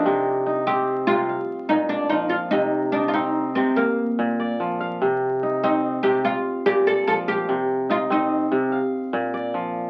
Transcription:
Already playing: D4 D#4 F4 G4 A4 C5
0.06 C3
0.46 D#4
0.67 C4 G4
1.07 C3 F4
1.29 F5
1.69 A#2 D#4
1.89 D4 D5
2.10 F3 D#4
2.30 F4 F5
2.51 C3 D#4
2.92 D4 D#4
3.08 F4
3.14 C4 D#4
3.55 C3 C4
3.76 A#3 F5
4.19 A#2
4.40 D5
4.60 F3
4.80 F5
5.02 C3
5.43 D#4
5.63 C4 D#4
6.03 C3 G4
6.25 F4 F5
6.66 A#2 G4
6.87 A4 D5
7.07 F3 A4
7.28 G4 F5
7.49 C3
7.90 D#4 F4
8.10 C4 D#4
8.52 C3
8.72 F5
9.13 A#2
9.34 D5
9.54 F3

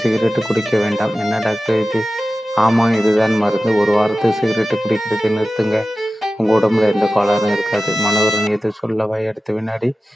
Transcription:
Already playing: D5
0.17 C5
0.41 E5
0.66 D5
0.92 C5
1.16 F5
1.43 D5
1.68 C5
1.92 A#4
2.19 C5
2.44 C5
2.69 D5
2.94 E5
3.19 D5
3.42 C5
3.67 A#4
3.93 A4
4.18 G4
4.45 D5
4.70 C5
4.95 A#4
5.19 A4
5.44 B4
5.96 A4
6.22 G4
6.45 B4
6.71 A4
6.95 G4
7.21 C5
7.48 A#4
7.75 E5

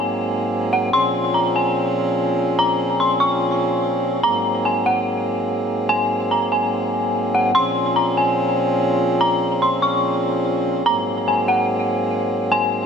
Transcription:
Already playing: G#2 F#3 A#3 C4 G#4 G#5
0.73 F#5
0.93 A#2 F3 C#4 G#4 C6
1.34 A#5
1.56 G#5
2.59 A#5
3.00 C6
3.20 C#6
4.23 G#2 F#3 A#3 C4 A#5
4.65 G#5
4.86 F#5
5.89 G#5
6.31 A#5
6.52 G#5
7.35 F#5
7.55 A#2 F3 C4 C#4 G#4 C6
7.96 A#5
8.17 G#5
9.21 A#5
9.62 C6
9.82 C#6
10.86 G#2 F#3 A#3 C4 A#5
11.28 G#5
11.48 F#5
12.52 G#5

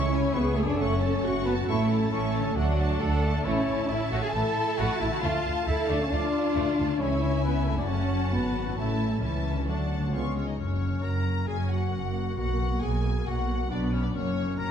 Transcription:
Already playing: C#2 C#3 G#3 C#4 E4 C#5 E5 C#6
0.12 C#4 C#5 G#5
0.34 C#2 B3 E4 G#4 B4 E5 C#6
0.56 A3 C#4 A4 C#5 G#5
0.61 F#2
0.65 A3 D4 D5
0.70 C#4
0.75 C#4 A4 C#6
0.79 F#1 C#3 A3 A4 C#5 F#5
1.00 C#4 C#5 A5
1.23 F#1 A3 F#4 F#5 C#6
1.45 B3 C#4 B4 C#5 A5
1.50 A2
1.55 A3
1.59 C#4
1.64 C#3 A3 E4 A4 E5
1.68 A1 A3 E4 C#6
1.89 C#4 C#5 A5
2.11 A1 A3 C#4 E4 A4 E5 C#6
2.34 C#4 C#5 A5
2.39 D3
2.43 A3
2.48 D4
2.52 D3 F#3 A3 A4
2.56 D2 F#3 D4 F#4 D5 F#5
2.79 A3 F#5 A5
3.00 D2 A3 D4 A4 D5 F#5
3.24 A2 A3 F#5 A5
3.32 A3
3.37 E4
3.41 A4
3.45 A1 E3 A3 C#4 E4 C#5 E5 A5
3.67 A1 A3
3.89 A1 A3 C#4 E4 E5
4.12 A1 A3 F#4 F#5
4.22 G#4 G#5
4.33 A1 E3 A3 E4 A4 A5
4.78 A1 A3 F#4 F#5
5.00 A1 A3 E4 E5
5.05 D3
5.10 A3 F#4 F#5
5.14 F4
5.19 A3 F4 A4 F5
5.23 D2 F3 A3 F4 F5
5.44 D2 A3
5.66 D2 A3 E4 A4 E5
5.88 D2 A3 D4 D5
6.00 C#4 C#5
6.10 D2 F3 A3 D4 F4 D5
6.54 D2 A3
6.78 D2 C#3 A3
6.87 C#4
6.91 E4
6.95 E3 G#4
7.00 C#2 G#3 C#4 E4 C#5 E5 G#5
7.44 B3 B4
7.67 A3 A4
7.71 F#2
7.76 C#4 D4 D5
7.80 F#4
7.84 C#4 A4 C#5
7.89 F#1 C#3 A3 C#4 F#5 A5
8.33 G#1 B3 F#4 B4
8.60 A2
8.64 C#4
8.69 E4
8.73 A3 A4
8.77 A1 C#3 A3 C#4 E4 E5 A5
9.22 C#2 E3 C#4 E4 E5 A5
9.50 D3
9.54 D4
9.59 F#4
9.63 A4 F#5
9.67 D2 D3 F#3 A3 D4 F#4 A5
9.92 C#3 C#4
10.00 B3
10.05 F4
10.09 F3 B3 C#5
10.13 C#2 G#3 B3 F4 G#4 F5 C#6
10.36 C#4 C#5
10.48 D#4 D#5
10.59 F#1 F#2 C#4 C#5
10.81 C#3
11.03 F#1 F#2 F#4 A#4 A#5
11.26 A#3
11.47 F#1 F#2 C#4 G#4 G#5
11.70 C#3 F#4 F#5
11.92 F#1 F#2 A#3 F#4
12.15 A#3
12.37 B1 B2 F#4 F#5
12.59 F#3
12.81 B1 B2 F#4 G#4 G#5
13.04 B3
13.26 B1 B2 F#4 F#5
13.49 F#3
13.70 B1 B2 B3 D4 F#4 D5
13.93 B3 C#4 C#5
14.04 D4 D5
14.14 F#1 F#2 A#3 C#4 C#5
14.39 C#3
14.59 F#1 F#2 C#4 F#4 A#4 A#5

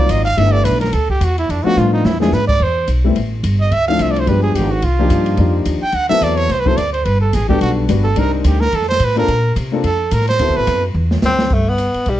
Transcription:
Already playing: F#3 A#3 C4 D#4 F4 D5
0.09 G#1 D#5, hi-hat pedal, ride
0.25 F5, ride
0.37 G1 G3 A3 B3 D4 E4 E5, kick, ride
0.52 D5
0.64 B1 B4, kick, hi-hat pedal, ride
0.75 snare
0.81 A#4, snare, ride
0.93 D2 A4, kick, ride
1.10 G4, kick
1.21 E2 F#4, kick, hi-hat pedal, ride
1.38 E4, ride
1.49 F2 D4, kick, ride
1.64 F3 A3 B3 D4 F4 F#4, muted upright bass stroke
1.77 A2 F4, hi-hat pedal, high tom
1.93 D#4
2.04 E2 E4, snare
2.20 F3 G#3 B3 D4 E4 G#4, snare
2.32 G#2 B4, snare, hi-hat pedal
2.48 D5, kick, crash
2.60 E2 C5
2.88 B1, kick, hi-hat pedal, ride
3.04 G3 A3 B3 C4 E4
3.16 A1, kick, ride
3.43 G1, kick, hi-hat pedal, ride
3.61 D#5
3.71 D2 E5, kick, ride
3.88 F3 A3 C4 D4 E4 F5
3.99 C2 E5, kick, hi-hat pedal, ride
4.11 D5
4.16 C5, ride
4.27 G1 F3 G#3 B3 D4 G4 B4, kick, ride
4.43 G#4
4.55 G#1 G4, kick, hi-hat pedal, ride
4.71 F#4
4.82 C2 F4, kick, ride
4.99 F3 A#3 D4 D#4 G4
5.10 G2, kick, hi-hat pedal, ride
5.26 ride
5.37 F2 F3 A#3 D4 D#4 G4, kick, ride
5.65 D#2, kick, hi-hat pedal, ride
5.82 G5
5.92 D2 F#5, kick, ride
6.09 F#3 B3 C4 E4 A4 E5, muted upright bass stroke
6.21 E2 D5, kick, hi-hat pedal, ride
6.36 C#5, ride
6.49 C2 C5, kick, snare, ride
6.60 B4
6.65 F#3 B3 C4 E4 A4 C5, kick
6.77 D2 D5, hi-hat pedal, ride
6.93 C5, ride
7.05 G1 B4, kick, ride
7.21 A4
7.33 A1 G#4, kick, snare, hi-hat pedal, ride
7.49 G3 B3 D4 F#4 G4 A4, kick
7.61 B1 F#4, kick, ride
7.89 G1 G3 B3 D4 F#4 B4, kick, hi-hat pedal, ride
8.04 A4
8.16 C2 G3 C4 D4 D#4 A#4, kick, ride
8.34 D4
8.44 D2 G4, kick, hi-hat pedal, ride
8.60 A#4, snare
8.72 F2 A4, kick, ride
8.82 snare
8.89 C5, snare
8.99 A2, kick, hi-hat pedal, ride
9.04 B4
9.16 A#3 C4 D4 F4 A4 A#4, ride
9.28 A#2, kick, ride
9.56 C3, kick, hi-hat pedal, ride
9.72 A#3 C4 D4 F4 A4
9.84 F2 A4, kick, ride
10.11 A2 A#4, kick, hi-hat pedal, ride
10.21 snare
10.27 C5, snare, ride
10.39 D2 B3 C4 E4 F#4 A4, kick, ride
10.48 C2
10.56 A1 B4
10.67 F#2, kick, hi-hat pedal, ride
10.94 E2
11.11 snare
11.22 D2 C4, snare, hi-hat pedal
11.39 snare
11.50 G1 A3, kick, crash
11.69 B3
11.78 hi-hat pedal, ride
11.94 muted upright bass stroke, ride
12.06 B1 G3, kick, ride

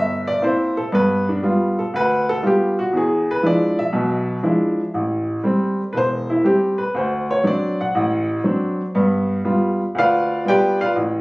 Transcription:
Already playing: G1 E5
0.28 D5
0.42 A#3 C4 E4 C5
0.77 A4
0.92 G2 B3 B4
1.29 D4
1.43 G3 B3 F4
1.79 A4
1.94 D2 B4
2.29 A4
2.43 G3 B3 F4 G4
2.79 F#4
2.93 E2
2.97 G#4
3.31 B4
3.43 F3 G#3 D4 E4 D5
3.79 E5
3.93 B1 B2
4.43 F3 G#3 D4 E4
4.94 A1
5.44 G3 A3 C4
5.93 E1 B4
5.97 C5
6.30 E4
6.44 G3 A3 C4 G4
6.78 B4
6.95 D2 C5
7.31 C#5
7.43 F#3 C4 D4 D5
7.81 F#5
7.95 A1
8.44 F#3 C4 D4
8.95 G2 B3
9.45 G3 B3 F4
9.95 D2 F4 B4 D5 F5
10.45 G3 B3 F4 G5
10.49 G4 B4 D5
10.81 F4 B4 D5 F5
10.96 A1

